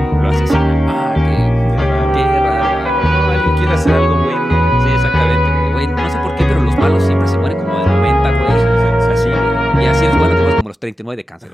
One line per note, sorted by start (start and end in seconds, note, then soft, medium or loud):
0.00 0.32 D#3 medium
0.00 0.33 B3 medium
0.00 0.33 F#4 medium
0.00 0.30 A#4 medium
0.12 0.45 D2 medium
0.32 0.53 F#4 soft
0.32 0.53 A#4 soft
0.36 0.53 B3 soft
0.50 0.87 D#2 medium
0.50 1.15 D#3 medium
0.50 1.16 A#3 medium
0.50 3.82 C#4 medium
0.50 1.16 C#4 medium
0.50 3.83 D#4 medium
0.50 3.84 G4 medium
0.54 1.14 G4 medium
0.54 3.85 A#5 medium
1.15 1.33 D#2 medium
1.15 1.78 A#3 soft
1.15 1.79 C#4 soft
1.15 1.78 G4 soft
1.37 1.79 A#1 medium
1.78 3.00 C#2 medium
1.78 2.60 D#3 medium
1.78 2.62 A#3 medium
1.78 2.64 C#4 medium
1.78 2.80 G4 medium
1.78 2.64 G4 medium
2.61 3.01 D#3 medium
2.61 3.05 A#3 medium
2.61 3.04 C#4 medium
2.61 3.05 G4 medium
2.86 3.85 B4 loud
3.03 3.37 D#2 medium
3.03 3.66 D#3 soft
3.03 3.68 C#4 medium
3.03 3.66 G4 medium
3.46 3.80 D#2 medium
3.67 3.88 A#3 soft
3.67 3.87 C#4 soft
3.67 3.88 G4 medium
3.85 4.21 E2 medium
3.85 4.50 E3 medium
3.85 4.51 B3 medium
3.85 6.76 C#4 medium
3.85 4.51 C#4 medium
3.85 6.77 F#4 medium
3.85 6.77 G#4 medium
3.90 4.49 G#4 medium
3.90 6.78 B4 medium
3.90 4.35 C#5 medium
4.33 6.83 B4 loud
4.50 4.68 E2 medium
4.50 5.13 B3 soft
4.50 5.14 C#4 soft
4.50 5.13 G#4 soft
4.72 5.05 B1 medium
5.14 6.35 D#2 medium
5.14 5.96 B3 medium
5.14 5.98 C#4 medium
5.14 5.98 G#4 medium
5.97 6.38 B3 medium
5.97 6.40 C#4 medium
5.97 6.40 G#4 medium
6.38 6.73 C#2 medium
6.38 6.79 E3 medium
6.38 6.81 B3 medium
6.38 6.81 C#4 medium
6.38 6.83 G#4 medium
6.78 7.85 F#2 medium
6.78 7.48 F#2 medium
6.78 7.85 E3 medium
6.78 7.86 A#3 medium
6.78 10.10 C#4 medium
6.78 10.11 E4 medium
6.78 10.12 G#4 medium
6.82 7.84 C#4 medium
6.82 10.13 A#4 medium
7.67 7.90 E4 medium
7.84 8.03 F#2 medium
7.84 8.48 E3 soft
7.84 8.49 A#3 soft
7.84 8.48 C#4 soft
7.88 8.52 G#4 loud
8.07 8.40 C#2 medium
8.47 9.70 A#1 medium
8.47 9.31 F#2 medium
8.47 9.32 E3 soft
8.47 9.34 A#3 medium
8.47 9.36 C#4 medium
8.47 8.91 A#4 medium
8.92 10.61 A#4 loud
9.32 9.73 F#2 medium
9.32 9.74 E3 medium
9.32 9.75 A#3 medium
9.32 9.76 C#4 medium
9.74 10.18 C#2 medium
9.74 10.37 F#2 medium
9.74 10.37 E3 medium
9.74 10.38 A#3 medium
9.74 10.36 C#4 medium
10.13 10.50 F2 medium
10.13 10.61 C#4 medium
10.13 10.61 E4 medium
10.13 10.61 G#4 medium
10.18 10.61 A#4 medium
10.37 10.56 E3 soft
10.37 10.57 A#3 soft
10.37 10.58 C#4 medium
10.57 10.61 F#2 medium
10.57 10.61 E3 medium